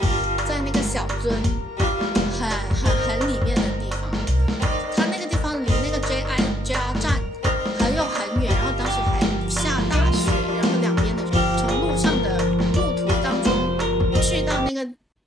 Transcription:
Already playing: synth texture A#4
0.00 sub bass G1, harpsichord G3 D4 F4, kick, open hi-hat, darbuka tek
0.06 harpsichord A#4
0.24 closed hi-hat
0.38 closed hi-hat, darbuka tek
0.60 darbuka tek
0.74 snare, closed hi-hat, darbuka tek
1.09 closed hi-hat, darbuka tek
1.30 snare, darbuka tek
1.44 sub bass D1, kick, closed hi-hat, darbuka tek
1.77 harpsichord G3 D4 F4, kick, closed hi-hat, darbuka tek
1.83 harpsichord D5
2.01 snare, darbuka tek
2.15 sub bass F1, snare, closed hi-hat, darbuka tek
2.50 sub bass G1, closed hi-hat, darbuka tek
2.70 kick, darbuka tek
2.83 sub bass G1, harpsichord C4 D#4, kick, closed hi-hat, darbuka tek
2.90 harpsichord A#4
3.21 closed hi-hat, darbuka tek
3.42 kick, darbuka tek
3.56 snare, closed hi-hat, darbuka tek
3.91 closed hi-hat, darbuka tek
4.13 snare, darbuka tek
4.27 sub bass C2, closed hi-hat, darbuka tek
4.48 snare
4.60 harpsichord C4 D#4, kick, closed hi-hat, darbuka tek
4.66 harpsichord D5
4.84 darbuka tek
4.97 snare, closed hi-hat, darbuka tek
5.18 closed hi-hat
5.33 kick, closed hi-hat, darbuka tek
5.54 darbuka tek
5.66 sub bass G1, harpsichord C4 D#4, kick, open hi-hat, darbuka tek
5.72 harpsichord A#4
5.89 closed hi-hat
6.03 closed hi-hat, darbuka tek
6.25 darbuka tek
6.38 snare, closed hi-hat, darbuka tek
6.74 closed hi-hat, darbuka tek
6.95 snare, darbuka tek
7.09 sub bass D1, kick, closed hi-hat, darbuka tek
7.43 harpsichord C4 D#4 A#4, kick, closed hi-hat, darbuka tek
7.66 snare, darbuka tek
7.80 sub bass G1, snare, closed hi-hat, darbuka tek
7.99 harpsichord C4 D#4 D5
8.15 closed hi-hat, darbuka tek
8.36 kick, darbuka tek
8.48 sub bass G1, ambient pad F3 F4 A#4, harpsichord G3 D4 F4, kick, closed hi-hat, darbuka tek
8.54 harpsichord A#4
8.85 clean electric guitar G4, closed hi-hat, darbuka tek
9.07 kick, darbuka tek
9.21 snare, closed hi-hat, darbuka tek
9.56 clean electric guitar F4, closed hi-hat, darbuka tek
9.77 snare, darbuka tek
9.91 sub bass C2, clean electric guitar F4, closed hi-hat, darbuka tek
10.14 snare
10.24 harpsichord G3 D4, kick, closed hi-hat, darbuka tek
10.29 harpsichord F4 D5
10.49 darbuka tek
10.62 snare, closed hi-hat, darbuka tek
10.84 closed hi-hat
10.97 kick, closed hi-hat, darbuka tek
11.18 darbuka tek
11.31 sub bass G1, harpsichord F3 D4, kick, open hi-hat, darbuka tek
11.35 harpsichord F4 A#4, clean electric guitar G4
11.54 closed hi-hat
11.68 clean electric guitar G#4, closed hi-hat, darbuka tek
11.89 darbuka tek
12.04 clean electric guitar A#4, snare, closed hi-hat, darbuka tek
12.39 closed hi-hat, darbuka tek
12.59 snare, darbuka tek
12.74 sub bass D1, clean electric guitar D5, kick, closed hi-hat, darbuka tek
13.07 harpsichord G3 D4, kick, closed hi-hat, darbuka tek
13.11 harpsichord F4 D5
13.30 snare, darbuka tek
13.45 sub bass F1, clean electric guitar C5, snare, closed hi-hat, darbuka tek
13.79 sub bass G1, clean electric guitar A#4, closed hi-hat, darbuka tek
14.00 kick, darbuka tek
14.12 sub bass G1, ambient pad A#3 C4 D#4, harpsichord C4 D#4, kick, closed hi-hat, darbuka tek
14.19 harpsichord A#4
14.50 clean electric guitar G4, closed hi-hat, darbuka tek

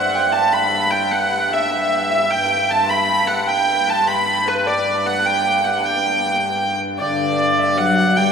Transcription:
Already playing: harmonium G2, harp C5 D5 E5 F#5, hurdy-gurdy F#5
0.14 harp G5
0.32 hurdy-gurdy A5
0.53 harp B5, hurdy-gurdy B5
0.91 hurdy-gurdy G5, harp G5
1.10 harp F#5, hurdy-gurdy F#5
1.25 harp F#5
1.37 harp F#5
1.51 harp E5, hurdy-gurdy E5
1.66 harp F#5
1.70 hurdy-gurdy E5, harp E5
2.10 harp E5, hurdy-gurdy E5
2.30 harmonium G2, hurdy-gurdy G5, harp G5
2.69 harp A5, hurdy-gurdy A5
2.83 harp B5 C6
2.89 hurdy-gurdy B5
3.27 hurdy-gurdy F#5, harp F#5
3.47 harp G5, hurdy-gurdy G5
3.87 harp A5, hurdy-gurdy A5
4.02 harp C6
4.07 hurdy-gurdy B5, harp B5
4.45 harp B4, hurdy-gurdy B4
4.66 harp D5, hurdy-gurdy D5
5.06 hurdy-gurdy F#5
5.25 harp G5, hurdy-gurdy G5
5.44 harp G5
5.62 harp F#5, hurdy-gurdy F#5
5.78 harp A5
5.84 harp G5, hurdy-gurdy G5
6.99 harmonium G2, viola da gamba D3, hurdy-gurdy D5, harp D5
7.59 harp E5
7.77 viola da gamba F#3, hurdy-gurdy F#5, harp F#5
7.99 harp F#5
8.17 viola da gamba G3, hurdy-gurdy G5, harp G5

